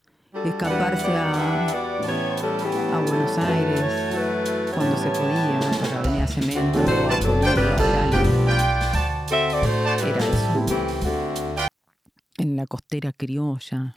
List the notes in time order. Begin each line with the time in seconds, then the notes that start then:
0.32 G3 D4 F#4 A4
0.61 E2 E3, open hi-hat
0.65 G3 D4 E4 F#4 B4 D5 F#5
0.71 F#5
0.99 G4, closed hi-hat
1.03 B3 F#4 D5
1.34 D4 B4 E5, open hi-hat
1.38 G4
1.68 closed hi-hat
1.72 B3 F#4 G4 D5
1.99 A2 E3, open hi-hat
2.03 B3 C#4 E4 G4 B4 C#5 A5
2.09 G4
2.37 C#4, closed hi-hat
2.42 G3 E4 A4
2.59 C#5 E5 B5, open hi-hat
2.63 E3 B3 C#4 G4
2.72 E3 A3 B3 F#5, open hi-hat
3.07 closed hi-hat
3.12 G3 C#4 E4 A4
3.28 open hi-hat
3.41 F#2 E3 A3 C#4 F#4 C#5 E5 A5, open hi-hat
3.46 A3 E4 F#4 B4
3.76 closed hi-hat
3.80 A3 E4 F#4 C#5
3.97 open hi-hat
4.10 F#3 E4 F#4 E5 F#5 A5, open hi-hat
4.15 A3 E4 F#4 B4
4.46 closed hi-hat
4.67 open hi-hat
4.71 B3 E4 G4 C#5
4.80 A2 E3 G3 B3 C#4 G4 B4 C#5 A5, open hi-hat
5.14 closed hi-hat
5.36 B4 G5, open hi-hat
5.49 A3 C#4 E4 A4
5.60 snare
5.71 A4 B5, snare
5.83 B4 C#6, snare
5.96 C#5 E6
6.04 E5 F#5, kick, crash
6.18 D2
6.29 snare
6.41 snare
6.51 D3 A3 C4 F#4, closed hi-hat
6.73 E3 F#3 A3 C4 D4 F#4 A4, open hi-hat
6.86 A1 A3 D4 F#4 C5, open hi-hat
7.09 G3 C4 E4 F#4 B4 C5 D5 A5
7.21 F#1 F#3 C4 D4 A4, closed hi-hat
7.42 A3 D4 F4 F#4 B4 C5 D5 G5, open hi-hat
7.55 G1 G3 D4 F4 B4, open hi-hat
7.77 G3 D4 F4 A4, kick, crash
8.01 B1
8.12 F#1 F3 G3 A3 B3 D4 F4 G4 B4 D5 G5, open hi-hat
8.24 B1, open hi-hat
8.47 F4 B4 D5 G5
8.59 closed hi-hat
8.81 snare, open hi-hat
8.93 D2 F#4 C5 D5 A5, open hi-hat
9.28 C4 F#4 A4 E5, closed hi-hat
9.50 C4 F#4 A4 D5, open hi-hat
9.62 A2 A3 D4 F#4 C5, open hi-hat
9.85 F#4 C5 D5 A5
9.98 G3 C4 E4 B4, closed hi-hat
10.19 G3 C4 E4 A4, snare, open hi-hat
10.32 A2, open hi-hat
10.55 G3 A3 B3 C4 E4
10.67 C#2 E3 A3 C4 G4, closed hi-hat
10.88 open hi-hat
11.01 D2 D3 A3 C4 F#4, open hi-hat
11.36 closed hi-hat
11.57 F4 B4 D5 G5, open hi-hat